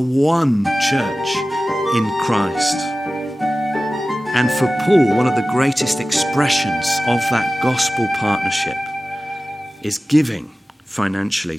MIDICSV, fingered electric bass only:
0, 0, Header, 1, 2, 480
1, 0, Start_track
1, 0, Key_signature, -2, "minor"
1, 0, Tempo, 344037
1, 907, Time_signature, 4, 2, 24, 8
1, 15854, End_track
2, 0, Start_track
2, 0, Title_t, "Fingered electric bass"
2, 0, Program_c, 0, 33
2, 906, Note_on_c, 0, 31, 89
2, 1675, Note_off_c, 0, 31, 0
2, 1872, Note_on_c, 0, 31, 89
2, 2062, Note_off_c, 0, 31, 0
2, 2353, Note_on_c, 0, 31, 93
2, 2734, Note_off_c, 0, 31, 0
2, 2837, Note_on_c, 0, 31, 93
2, 3600, Note_off_c, 0, 31, 0
2, 3795, Note_on_c, 0, 31, 92
2, 3983, Note_off_c, 0, 31, 0
2, 4266, Note_on_c, 0, 31, 81
2, 4649, Note_off_c, 0, 31, 0
2, 4749, Note_on_c, 0, 38, 92
2, 5513, Note_off_c, 0, 38, 0
2, 5700, Note_on_c, 0, 38, 82
2, 5892, Note_off_c, 0, 38, 0
2, 6179, Note_on_c, 0, 38, 81
2, 6563, Note_off_c, 0, 38, 0
2, 6657, Note_on_c, 0, 38, 101
2, 7424, Note_off_c, 0, 38, 0
2, 7613, Note_on_c, 0, 38, 95
2, 7806, Note_off_c, 0, 38, 0
2, 8094, Note_on_c, 0, 38, 81
2, 8478, Note_off_c, 0, 38, 0
2, 8582, Note_on_c, 0, 31, 87
2, 13659, Note_off_c, 0, 31, 0
2, 15854, End_track
0, 0, End_of_file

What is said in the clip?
one church in Christ. And for Paul, one of the greatest expressions of that gospel partnership is giving financially